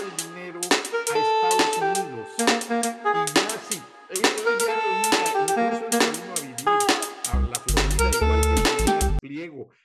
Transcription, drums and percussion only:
0.19 closed hi-hat medium
0.63 closed hi-hat medium
0.71 snare loud
0.85 closed hi-hat soft
1.07 closed hi-hat medium
1.51 closed hi-hat medium
1.59 snare loud
1.73 closed hi-hat soft
1.95 closed hi-hat medium
2.39 closed hi-hat medium
2.47 snare loud
2.61 closed hi-hat soft
2.83 closed hi-hat medium
3.27 closed hi-hat medium
3.36 snare loud
3.49 closed hi-hat medium
3.72 closed hi-hat medium
4.16 closed hi-hat medium
4.24 snare loud
4.38 closed hi-hat soft
4.60 closed hi-hat medium
5.04 closed hi-hat medium
5.12 snare loud
5.26 closed hi-hat medium
5.48 closed hi-hat medium
5.92 closed hi-hat medium
6.00 snare loud
6.14 closed hi-hat soft
6.36 closed hi-hat medium
6.58 closed hi-hat soft
6.80 closed hi-hat medium
6.89 snare loud
7.02 closed hi-hat medium
7.25 closed hi-hat medium
7.55 closed hi-hat loud
7.69 closed hi-hat medium
7.77 snare loud
7.91 closed hi-hat soft
7.99 closed hi-hat loud
8.13 closed hi-hat medium
8.43 closed hi-hat loud
8.57 snare soft
8.57 closed hi-hat medium
8.65 snare loud
8.79 closed hi-hat soft
8.87 snare medium
8.87 closed hi-hat loud
9.01 closed hi-hat medium

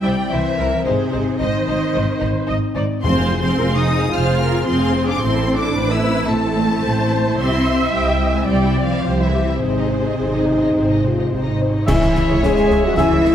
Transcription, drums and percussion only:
11.88 concert bass drum medium
11.88 snare medium
11.88 crash medium
12.02 snare medium
12.15 snare medium
12.43 concert bass drum medium
12.43 snare medium
12.56 snare medium
12.71 snare soft
12.98 concert bass drum medium
12.98 snare medium
13.25 snare soft

